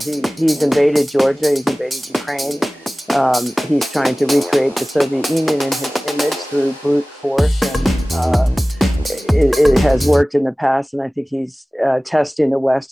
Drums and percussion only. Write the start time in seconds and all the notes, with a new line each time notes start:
0.00 open hi-hat, tambourine
0.13 closed hi-hat, tambourine
0.24 kick, snare, closed hi-hat, tambourine
0.37 tambourine
0.48 open hi-hat, tambourine
0.60 closed hi-hat, tambourine
0.72 kick, snare, closed hi-hat, tambourine
0.96 kick, open hi-hat, tambourine
1.08 closed hi-hat, tambourine
1.19 kick, snare, closed hi-hat, tambourine
1.43 open hi-hat, tambourine
1.56 closed hi-hat, tambourine
1.67 kick, snare, closed hi-hat, tambourine
1.91 open hi-hat, tambourine
2.03 closed hi-hat, tambourine
2.15 kick, snare, closed hi-hat, tambourine
2.28 tambourine
2.39 open hi-hat, tambourine
2.51 closed hi-hat, tambourine
2.62 kick, snare, closed hi-hat, tambourine
2.86 kick, open hi-hat, tambourine
2.99 closed hi-hat, tambourine
3.10 kick, snare, closed hi-hat, tambourine
3.34 open hi-hat, tambourine
3.46 closed hi-hat, tambourine
3.57 kick, snare, closed hi-hat, tambourine
3.81 snare, open hi-hat, tambourine
3.94 closed hi-hat, tambourine
4.05 kick, snare, closed hi-hat, tambourine
4.18 tambourine
4.29 snare, open hi-hat, tambourine
4.41 closed hi-hat, tambourine
4.53 kick, snare, closed hi-hat, tambourine
4.76 kick, snare, open hi-hat, tambourine
4.89 closed hi-hat, tambourine
5.00 kick, snare, closed hi-hat, tambourine
5.24 snare, open hi-hat, tambourine
5.37 closed hi-hat, tambourine
5.48 kick, snare, closed hi-hat, tambourine
5.60 snare
5.72 snare, open hi-hat, tambourine
5.84 snare, closed hi-hat, tambourine
5.96 kick, snare, closed hi-hat, tambourine
6.08 snare, tambourine
6.19 snare, open hi-hat, tambourine
6.32 snare, closed hi-hat, tambourine
7.38 kick, closed hi-hat, crash, tambourine
7.51 closed hi-hat
7.62 cross-stick, snare, open hi-hat, tambourine
7.75 cross-stick, closed hi-hat, tambourine
7.86 kick, snare, closed hi-hat, tambourine
7.98 closed hi-hat, tambourine
8.10 open hi-hat, tambourine
8.22 closed hi-hat, tambourine
8.34 kick, closed hi-hat, tambourine
8.46 closed hi-hat
8.57 kick, open hi-hat, tambourine
8.70 closed hi-hat, tambourine
8.81 kick, snare, closed hi-hat, tambourine
8.94 closed hi-hat
9.05 open hi-hat, tambourine
9.18 closed hi-hat, tambourine
9.29 kick, closed hi-hat, tambourine
9.41 closed hi-hat
9.53 cross-stick, open hi-hat, tambourine
9.65 cross-stick, closed hi-hat, tambourine
9.76 kick, snare, closed hi-hat, tambourine
9.89 closed hi-hat, tambourine
10.00 open hi-hat, tambourine
10.13 closed hi-hat, tambourine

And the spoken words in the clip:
He he's invaded Georgia. He's invaded Ukraine. Um, he's trying to recreate the Soviet Union in his image through brute force and uh, it, it, has worked in the past, and I think he's uh, testing the West